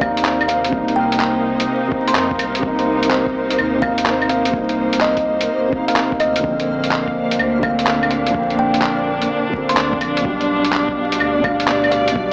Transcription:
Already playing: C3 A#3 D#4 G4 C5 D5 F5
0.00 D#2 A#3 F5, kick, claves
0.05 D#4
0.17 closed hi-hat
0.25 clap
0.41 claves
0.48 F5, closed hi-hat
0.65 closed hi-hat
0.69 C2 C3 A#3, kick
0.77 D#4
0.88 closed hi-hat
0.96 G5
1.12 closed hi-hat
1.20 clap
1.60 closed hi-hat
1.88 C3 A#3
1.92 D#4, kick
2.08 C6, closed hi-hat
2.15 F2, clap
2.31 kick
2.39 C2, closed hi-hat, claves
2.55 C3, closed hi-hat
2.63 C2 A#3, kick
2.67 D#4
2.79 closed hi-hat
3.03 closed hi-hat
3.11 clap
3.27 kick
3.50 closed hi-hat
3.58 D#2, claves
3.78 D#2 C3 F5
3.82 A#3, kick, claves
3.86 D#4
3.98 closed hi-hat
4.06 clap
4.22 claves
4.29 F5, closed hi-hat
4.45 closed hi-hat
4.50 C2 C3, kick
4.54 A#3 D#4
4.69 closed hi-hat
4.93 closed hi-hat
5.01 D#5, clap
5.17 kick, closed hi-hat
5.41 closed hi-hat
5.68 C3
5.72 A#3, kick
5.76 D#4
5.88 F5, closed hi-hat
5.96 clap
6.12 kick
6.20 D2 D#5, closed hi-hat, claves
6.36 closed hi-hat
6.40 A#2 D3
6.44 A#1 A#3, kick
6.48 C4
6.60 closed hi-hat
6.84 closed hi-hat
6.91 clap
7.08 D4, kick
7.31 closed hi-hat
7.39 D2, claves
7.59 D3
7.63 D2 A#3 F5, kick, claves
7.67 C4
7.79 closed hi-hat
7.87 clap
8.03 claves
8.11 F5, closed hi-hat
8.27 D3, closed hi-hat
8.34 A#1 A#3 C4, kick
8.50 closed hi-hat
8.59 G5
8.74 closed hi-hat
8.82 clap
9.22 closed hi-hat
9.49 D3
9.53 A#3, kick
9.57 C4
9.69 C6, closed hi-hat
9.77 D2, clap
9.93 kick
10.01 A#1, closed hi-hat, claves
10.17 B2, closed hi-hat
10.24 B1 B2 G3, kick
10.29 D4
10.41 closed hi-hat
10.64 closed hi-hat
10.73 clap
10.80 G3
10.88 kick
11.06 D5
11.12 closed hi-hat
11.20 D2, claves
11.40 B2
11.44 D2 G3 D4 F5, kick, claves
11.60 closed hi-hat
11.68 clap
11.84 claves
11.91 F5, closed hi-hat
12.08 B2, closed hi-hat
12.15 B1 G3, kick
12.19 D4

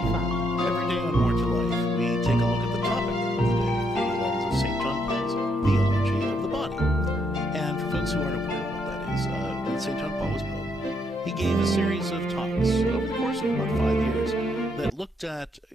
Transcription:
Already playing: F3 F4 F5 C6
0.02 A1 A2 C4
0.22 F3
0.31 C#6
0.40 C5
0.58 C4 F4 C#5 F5 D#6
0.77 F4
0.87 C5
0.96 C5
1.13 A#1 A#2 A#3 A#4 C#6
1.33 F3
1.51 A#4
1.70 A#3 F4 C#5 F5
1.88 F4
1.99 D5
2.07 A#4
2.26 A#1 A#2 G3 F4 A#5
2.45 G3
2.64 A#4
2.82 A#3 G4 E5 F5 C6
3.00 G4
3.11 F5
3.19 A#4
3.38 A#1 A#2 G5 A#5
3.57 G3
3.68 G5
3.75 A#4
3.94 A#3 G4 F5 A5
4.13 G4
4.25 A#5
4.33 A#4
4.50 C2 C3 A#3 E4 E5
4.69 G3
4.80 C6
4.89 A#4
5.07 A#3 G4 D5 E5 D6
5.26 G4
5.37 C5
5.44 A#4
5.63 G1 G2 C4 E5 C6
5.82 G3
5.94 D5
6.02 A#4
6.21 A#3 G4 C5 E5
6.40 G4
6.50 A#4
6.60 A#4
6.72 G5
6.78 D2 D3 A3 F4 A4 F6
6.98 F3
7.07 C5
7.17 A4
7.35 A3 F4 D5 F5 G5
7.55 F4
7.73 A4
7.92 A1 A2 D4 F6
8.11 F3
8.30 A4
8.49 A3 F4 F5 A5
8.69 F4
8.79 F6
8.87 A4
9.06 C2 C3 G3 E4 E5 G5
9.28 C4
9.47 C5
9.66 C4 E4 C5 D5 E5
9.87 C5
10.06 E4
10.24 G1 G2 G3 E5
10.44 C4
10.64 C5
10.83 C4 E4 C5 D5 E5
11.04 C5
11.13 C5
11.23 F3 E4
11.29 A3
11.33 F4
11.38 F1 G4 C5, triangle
11.42 F2 G3
11.99 F3 F4 A4
12.56 C2 A3 A4
12.84 A#3 A#4
13.13 C4 A4 C5
13.41 A#3 A#4
13.52 D3
13.56 G3 A3 G4
13.61 F4
13.65 C5
13.70 D2 A3 F4 A4
14.13 A#3 A#4
14.26 A3 F4 A4
14.55 A#3 A#4
14.82 A1 A3 A4

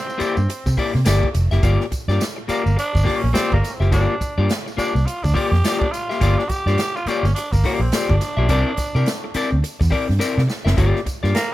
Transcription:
Already playing: C4
0.07 muted clean electric guitar stroke, tambourine
0.18 A#3 E4 G4 D5, muted fingered electric bass stroke, closed hi-hat, tambourine
0.37 G2, muted clean electric guitar stroke, tambourine
0.49 muted clean electric guitar stroke, closed hi-hat, tambourine
0.66 C3, muted clean electric guitar stroke, kick, snare, tambourine
0.77 A#3 E4 G4 D5, kick, open hi-hat
0.94 C3, muted clean electric guitar stroke, snare
1.05 G1 A#3 E4 G4 D5, snare, closed hi-hat, tambourine
1.23 kick
1.34 F1, muted clean electric guitar stroke, closed hi-hat, tambourine
1.51 F#1 A#3 E4 G4 E5, snare, tambourine
1.62 G1 A#3 F4 G4 D5, kick, closed hi-hat, tambourine
1.80 snare
1.91 muted clean electric guitar stroke, muted fingered electric bass stroke, kick, closed hi-hat, tambourine
2.08 G2 A#3 F4 G4 D5, snare, tambourine
2.20 snare, closed hi-hat, tambourine
2.36 muted clean electric guitar stroke
2.48 A#3 F4 G4 D5, muted fingered electric bass stroke, closed hi-hat, tambourine
2.65 G1, muted clean electric guitar stroke, tambourine
2.77 D4, muted clean electric guitar stroke, closed hi-hat, tambourine
2.93 G1, muted clean electric guitar stroke, kick, tambourine
3.04 A#3 F4 G4 D5, kick, open hi-hat
3.08 snare
3.16 C#4
3.22 A#1, muted clean electric guitar stroke
3.30 A#3 C4 C#4 F4 G4
3.34 D5, snare, closed hi-hat, tambourine
3.52 G1 A#3, kick
3.62 muted clean electric guitar stroke, snare, closed hi-hat, tambourine
3.69 C#4
3.73 C4
3.80 F#1 A#3 F4 G4 E5, tambourine
3.92 G1 A#3 D4 F4 G4 D5, kick, closed hi-hat, tambourine
4.20 muted clean electric guitar stroke, muted fingered electric bass stroke, kick, closed hi-hat, tambourine
4.38 G2 A#3 F4 G4 D5
4.49 snare, closed hi-hat, tambourine
4.66 muted clean electric guitar stroke, tambourine
4.77 A#3 D4 F4 G4 D5, muted fingered electric bass stroke, closed hi-hat, tambourine
4.95 C2, muted clean electric guitar stroke, tambourine
5.06 F4, muted clean electric guitar stroke, closed hi-hat, tambourine
5.23 D2 D4, muted clean electric guitar stroke, kick, tambourine
5.34 A#3 F4 G4 D5, kick, open hi-hat
5.52 F2, muted clean electric guitar stroke, snare
5.64 A#3 F4 G4 D5, snare, closed hi-hat, tambourine
5.80 D4, kick
5.92 F4, muted clean electric guitar stroke, closed hi-hat, tambourine
6.09 A#3 F4 G4 E5, snare, tambourine
6.20 G1 A#3 F4 G4 D5, kick, closed hi-hat, tambourine
6.38 D4, snare
6.49 G4, muted clean electric guitar stroke, muted fingered electric bass stroke, kick, closed hi-hat, tambourine
6.66 G2 A#3 F4 G4 D5, snare, tambourine
6.78 snare, closed hi-hat, tambourine
6.96 F4, muted clean electric guitar stroke, tambourine
7.06 A#3 C#4 F4 G4, muted fingered electric bass stroke, closed hi-hat, tambourine
7.10 D5
7.23 G1, muted clean electric guitar stroke, snare, tambourine
7.34 D4, muted clean electric guitar stroke, closed hi-hat, tambourine
7.52 G1 A#3, muted clean electric guitar stroke, kick, tambourine
7.64 A#3 F4 G4 D5, kick, snare, open hi-hat
7.79 A#1 C4, muted clean electric guitar stroke
7.91 A#3 F4 G4 D5, muted fingered electric bass stroke, snare, closed hi-hat, tambourine
8.09 G1 D4, kick
8.21 muted clean electric guitar stroke, snare, closed hi-hat, tambourine
8.37 B1 A#3 F4 G4 E5
8.49 C2 C4 E4 A#4 D5, kick, closed hi-hat, tambourine
8.77 muted clean electric guitar stroke, muted fingered electric bass stroke, kick, closed hi-hat, tambourine
8.95 C3 C4 E4 A#4 D5, tambourine
9.06 snare, closed hi-hat, tambourine
9.24 muted clean electric guitar stroke
9.34 C4 E4 A#4 D5, muted fingered electric bass stroke, closed hi-hat, tambourine
9.51 D2, muted clean electric guitar stroke
9.63 muted clean electric guitar stroke, closed hi-hat, tambourine
9.80 E2, muted clean electric guitar stroke, kick, snare, tambourine
9.90 C4 E4 A#4 D5, kick, open hi-hat
10.08 G2, muted clean electric guitar stroke, snare
10.19 C4 E4 A#4 D5, snare, tambourine
10.38 C3, snare
10.47 muted clean electric guitar stroke, snare, tambourine
10.65 F#1 C4 E4 A#4 E5, snare
10.77 G1 A#3 F4 G4 D5, kick, closed hi-hat, tambourine
10.96 snare
11.05 muted clean electric guitar stroke, muted fingered electric bass stroke, kick, closed hi-hat, tambourine
11.23 G2 A#3 F4 G4 D5, snare, tambourine
11.35 A#3, snare, closed hi-hat, tambourine

